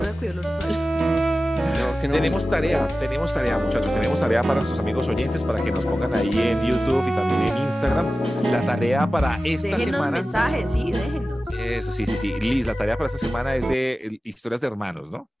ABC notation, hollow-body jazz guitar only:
X:1
M:4/4
L:1/8
Q:"Swing" 1/4=105
K:E
V:1 name="Hollow-body jazz guitar"
z3 [E,B,D] z [E,B,D] z2 | z6 z [E,G,_EF] | z6 [A,B,]2 | z [E,A,C] z3 [DG]3 |
z4 [E,G,DF]3 z | z6 z [F,B,EA] |]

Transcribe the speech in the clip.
no se cuidó el orzuelo. Mejor que no fui. Tenemos tarea, Bueno, tenemos tarea, muchachos. Tenemos tarea para nuestros amigos oyentes para que nos pongan ahí en YouTube y también en Instagram. La tarea para esta déjenos semana. mensajes, sí, déjenos. Eso, sí, sí, sí. Liz, la tarea para esta semana es de historias de hermanos, ¿no?